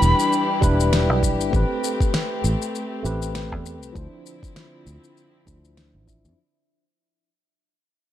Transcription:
Already playing: E3 G3 D4 E4 G4 B4 B5
0.02 E1, shaker
0.19 shaker
0.33 shaker
0.61 E1 G3 D4 E4 B4, kick, shaker
0.80 shaker
0.93 snare, shaker
1.10 B1
1.23 kick, shaker
1.40 G1, shaker
1.51 A1 A3 C4 G4, kick, shaker
1.56 B4
1.84 shaker
2.00 kick, shaker
2.14 snare, shaker
2.44 A1, shaker
2.62 shaker
2.75 shaker
3.03 A1 A3 C4 G4 B4, shaker
3.22 shaker
3.35 snare, shaker
3.52 E2, kick
3.66 shaker
3.82 C2, shaker
3.93 D2 D3 F3 C4 D4 E4, kick, shaker
3.98 C5
4.26 shaker
4.43 kick, shaker
4.56 snare, shaker
4.87 D2, shaker
5.04 shaker
5.17 shaker
5.46 D2 F3 D4 E4 C5, kick, shaker
5.65 shaker
5.77 snare, shaker
5.94 A1
6.06 F3 D4 E4 E5, kick, shaker
6.25 F2, shaker

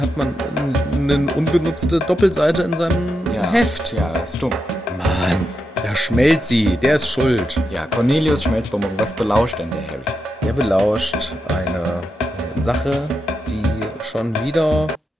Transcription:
0.03 djembe bass, shekere
0.21 cowbell, djembe slap, djembe tone
0.38 bombo rim, cowbell, djembe slap, djembe tone
0.57 bombo rim, djembe slap
0.74 bombo low, cowbell, djembe tone, djembe bass, low conga, shekere
0.93 bombo rim, djembe slap, djembe bass, shekere
1.11 cowbell, high conga, djembe tone, shekere
1.28 bombo rim, djembe slap, shekere
1.46 cowbell, djembe slap, djembe tone, djembe bass, shekere
1.65 bombo rim, cowbell, djembe slap, djembe tone, shekere
1.82 bombo low, high conga, low conga, djembe bass
2.01 bombo rim, cowbell
2.18 djembe bass, shekere
2.36 cowbell, djembe slap
2.54 bombo rim, cowbell, high conga, djembe tone
2.73 bombo rim
2.90 bombo rim, bombo low, cowbell, djembe tone, high conga, djembe bass, low conga, shekere
3.08 bombo rim, djembe slap
3.26 cowbell, djembe tone, high conga
3.44 bombo rim, high conga
3.62 cowbell, djembe slap, djembe tone, high conga, djembe bass, shekere
3.80 cowbell, djembe slap, shekere
3.97 bombo low, djembe tone, high conga, low conga
4.15 bombo rim, cowbell, djembe tone
4.34 bombo rim, djembe bass, shekere
4.51 cowbell, djembe slap, high conga, djembe bass
4.69 bombo rim, cowbell, djembe slap, high conga, shekere
4.87 bombo rim, djembe slap
5.05 bombo low, cowbell, djembe slap, low conga, djembe bass, shekere
5.14 djembe tone
5.23 bombo rim, high conga
5.32 djembe slap
5.41 high conga, djembe tone
5.58 djembe slap
5.76 bombo rim, cowbell, djembe tone, shekere
5.95 cowbell, djembe slap
6.13 bombo rim, bombo low, high conga, djembe bass, low conga, shekere
6.30 bombo rim, cowbell, djembe slap, high conga
6.49 shekere
6.66 cowbell, djembe bass
6.84 bombo rim, cowbell, djembe tone, high conga
7.02 djembe slap
7.20 bombo low, cowbell, djembe bass, low conga, shekere
7.38 bombo rim, djembe slap, high conga
7.57 cowbell, high conga, djembe bass
7.74 djembe slap
7.92 bombo rim, cowbell, djembe slap, djembe tone, shekere
8.10 cowbell, djembe slap
8.28 bombo rim, bombo low, djembe slap, high conga, djembe bass, low conga, shekere
8.45 bombo rim, cowbell, djembe slap, djembe bass
8.65 shekere
8.82 cowbell, djembe slap
8.99 bombo rim, cowbell, djembe tone, high conga
9.17 djembe slap
9.35 bombo low, cowbell, djembe bass, low conga, shekere
9.53 bombo rim, high conga
9.71 cowbell, high conga
9.89 djembe slap
10.07 bombo rim, cowbell, djembe tone, shekere
10.25 cowbell, djembe slap
10.42 bombo rim, bombo low, high conga, djembe tone, low conga, djembe bass, shekere
10.60 bombo rim, cowbell, djembe slap, high conga, djembe tone
10.79 djembe slap, shekere
10.96 cowbell, djembe tone
11.14 bombo rim, cowbell, djembe tone, high conga
11.32 djembe slap, djembe tone
11.49 bombo low, cowbell, djembe slap, djembe bass, low conga, shekere
11.67 bombo rim, djembe tone, high conga, shekere
11.85 cowbell, high conga, shekere
12.03 djembe slap
12.21 bombo rim, cowbell, djembe tone, shekere
12.39 cowbell, djembe slap, djembe tone, high conga, shekere
12.56 bombo low, high conga, djembe bass, low conga
12.74 bombo rim, cowbell, djembe slap, djembe bass, shekere
12.92 djembe slap, high conga, shekere
13.10 bombo rim, cowbell, djembe tone, low conga
13.28 bombo rim, cowbell, djembe slap, djembe tone, high conga, shekere
13.46 djembe slap, high conga, djembe bass, shekere
13.64 bombo low, cowbell, djembe bass, low conga, shekere
13.82 bombo rim, djembe slap, high conga
14.00 cowbell
14.17 djembe slap
14.35 bombo rim, cowbell, djembe tone, shekere
14.53 cowbell, djembe slap
14.71 bombo rim, bombo low, high conga, djembe bass, low conga, shekere
14.89 bombo rim, cowbell, djembe slap, high conga

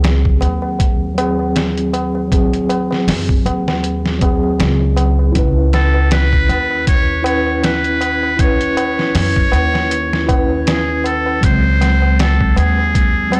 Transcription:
Already playing: C#2 F#3 C4 G#4
0.03 snare, closed hi-hat, tabla na
0.25 kick
0.41 D#2, closed hi-hat, tabla na
0.62 tabla na
0.79 kick, closed hi-hat, tabla na
1.14 F#3 C4, closed hi-hat, tabla na
1.21 G#4
1.39 tabla na
1.56 snare, closed hi-hat, tabla na
1.78 closed hi-hat
1.93 closed hi-hat, tabla na
2.15 tabla na
2.28 F#3 C4
2.32 G#4, kick, closed hi-hat, tabla na
2.53 closed hi-hat
2.69 closed hi-hat, tabla na
2.91 snare, tabla na
3.07 F#2, snare, open hi-hat, tabla na
3.29 kick
3.45 D#2, closed hi-hat, tabla na
3.68 snare, tabla na
3.83 closed hi-hat, tabla na
4.06 snare
4.18 F#3 C4, kick, closed hi-hat
4.22 G#4, tabla na
4.43 tabla na
4.58 C#2, snare, closed hi-hat, tabla na
4.96 closed hi-hat, tabla na
5.19 tabla na
5.32 C#2 C#4 E4, kick, closed hi-hat, tabla na
5.39 B4
5.73 A4, snare, closed hi-hat, tabla na
5.94 tabla na
6.11 B4, snare, closed hi-hat, tabla na
6.33 kick
6.49 D#2, closed hi-hat, tabla na
6.70 tabla na
6.87 C#5, kick, closed hi-hat, tabla na
7.23 C#4 E4 C#5, closed hi-hat, tabla na
7.29 B4
7.46 tabla na
7.63 B4, snare, closed hi-hat, tabla na
7.84 closed hi-hat
8.01 closed hi-hat, tabla na
8.23 tabla na
8.37 C#4 E4 C#5, kick, closed hi-hat, tabla na
8.44 B4
8.61 closed hi-hat
8.77 closed hi-hat, tabla na
8.99 snare, tabla na
9.15 F#2 C#5, snare, open hi-hat, tabla na
9.36 kick
9.52 D#2, closed hi-hat, tabla na
9.74 snare, tabla na
9.91 closed hi-hat, tabla na
10.13 snare
10.27 C#4 E4, kick, closed hi-hat, tabla na
10.33 B4
10.50 tabla na
10.67 G#4, snare, closed hi-hat, tabla na
11.04 A4, closed hi-hat, tabla na
11.26 tabla na
11.41 C#2 F#3 C4 C5, kick, closed hi-hat, tabla na
11.47 G#3
11.81 snare, closed hi-hat, tabla na
12.02 tabla na
12.19 A4, snare, closed hi-hat, tabla na
12.41 kick
12.56 D#2 G#4, closed hi-hat, tabla na
12.78 tabla na
12.95 kick, closed hi-hat, tabla na
13.30 F#3 C4, closed hi-hat, tabla na
13.35 A4

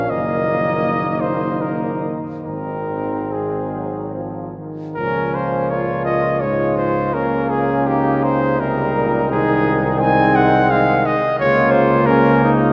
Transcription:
Already playing: A#2 C#4 F5
0.10 F#1 D#3 A#3 D#5
1.21 C5
1.61 A#4
2.44 G#1 G#2 A#4
2.49 C4
3.32 G#3 G#4
3.75 F#3
4.15 F3
4.57 D#3
4.95 C#2 A#2 F3 C#4 A#4
5.35 C5
5.69 F4 C#5
6.05 D#5
6.40 G#2 G#3 F4 C#5
6.77 C5
7.13 C#3 A#3 C#4 A#4
7.50 G#4
7.87 D#4 G4
8.23 C5
8.59 C3 G3 D#4 A#4
8.94 A#2
9.29 C2 D#3 G#3 G#4
9.99 G#3 C4 G#5
10.35 F#5
10.70 D#3 F5
11.06 D#5
11.39 C#2 C#3 A#3 F4 C#5
11.71 C5
12.06 C#3 C#4 A#4
12.44 D#4

